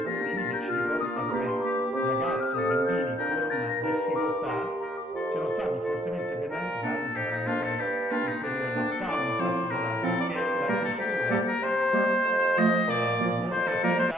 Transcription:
<<
  \new Staff \with { instrumentName = "Flute" } { \time 2/4 \key bes \major \tempo 4 = 94 bes'''8 a'''16 g'''16 f'''8 ees'''16 d'''16 | bes''16 c'''16 d'''8 d'''8 ees'''16 f'''16 | ees'''16 f'''16 g'''8 g'''8 a'''16 bes'''16 | bes''8 d'''8 c'''8 bes''16 d'''16 |
c'''4 r4 | r8 f''16 r8. f''16 r16 | r8 g''16 r8. g''16 r16 | r8 f''16 r8. f''16 r16 |
r8 d''16 r8. d''16 r16 | r8 ees''16 r8. ees''16 r16 | r8 d''16 r8. d''16 r16 | }
  \new Staff \with { instrumentName = "Oboe" } { \time 2/4 \key bes \major f'16 bes'16 f'16 bes'16 f'16 bes'16 f'16 bes'16 | g'8 g'8 g'8 g'8 | a'8 a'8 bes'8 bes'8 | bes'8 bes'8 bes'8 bes'8 |
a'8 a'8 a'8 a'8 | bes'8 a'8 g'16 ees'16 f'16 a'16 | g'8 f'16 ees'16 d'8. a'16 | d''8 c''8 bes'8 a'16 d''16 |
c''8 bes'16 a'16 g'8 a'16 bes'16 | c''4. ees''8 | d''8. r16 c''16 a'16 bes'16 c''16 | }
  \new Staff \with { instrumentName = "Clarinet" } { \time 2/4 \key bes \major bes16 d'16 bes16 d'16 bes16 d'16 bes16 d'16 | bes8 bes8 c'8 c'8 | c'8 c'8 d'8 d'8 | ees'8 ees'8 g'8 g'8 |
f'8 f'8 f'8 a'8 | r8 d'16 r8. d'16 r16 | r8 d'16 r8. d'16 r16 | r8 c'16 r8. c'16 r16 |
r8 bes16 r8. bes16 r16 | r8 bes16 r8. a16 r16 | r8 bes16 r8. bes16 r16 | }
  \new Staff \with { instrumentName = "French horn" } { \time 2/4 \key bes \major g'4 f'4 | g'4 g'4 | a'8 r8 bes'4~ | bes'4 g'4 |
a'4. r8 | r8 bes16 r8. bes16 r16 | r8 bes16 r8. bes16 r16 | r8 f16 r8. f16 r16 |
r8 g16 r8. g16 r16 | r8 g16 r8. f16 r16 | r8 f16 r8. f16 r16 | }
  \new Staff \with { instrumentName = "Bassoon" } { \clef bass \time 2/4 \key bes \major bes,2 | g,4 c4 | f,4 bes,4 | g,4 ees,4 |
f,4 f,4 | bes,4 f,4 | g,4 d,4 | a,4 a,4 |
g,4 d,4 | c4 f,4 | bes,4 f,4 | }
>>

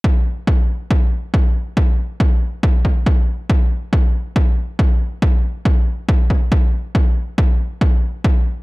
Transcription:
\new DrumStaff \with { instrumentName = "Drums" } \drummode { \time 4/4 \tempo 4 = 139 bd4 bd4 bd4 bd4 | bd4 bd4 bd8 bd8 bd4 | bd4 bd4 bd4 bd4 | bd4 bd4 bd8 bd8 bd4 |
bd4 bd4 bd4 bd4 | }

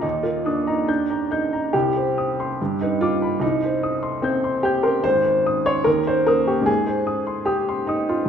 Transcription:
\new Staff \with { instrumentName = "Upright piano" } { \time 2/4 \key ees \major \tempo 4 = 73 << { ees,16 bes'16 ees'''16 bes''16 g'''16 bes''16 g'''16 bes''16 | c,16 c''16 ees'''16 c'''16 g,16 b'16 d'''16 b''16 | c,16 c''16 ees'''16 c'''16 g'''16 c'''16 g'''16 c'''16 | aes,,16 c''16 ees'''16 c'''16 ees,16 des''16 ees'''16 des'''16 |
aes,16 c''16 ees'''16 c'''16 ees'''16 c'''16 ees'''16 c'''16 | } \\ { ees'16 f'16 d'16 ees'16 d'8 ees'8 | g'4~ g'16 ees'16 f'8 | ees'4 c'8 g'16 bes'16 | c''8. des''16 bes'16 c''16 bes'16 g'16 |
aes'4 g'8 ees'16 f'16 | } >> }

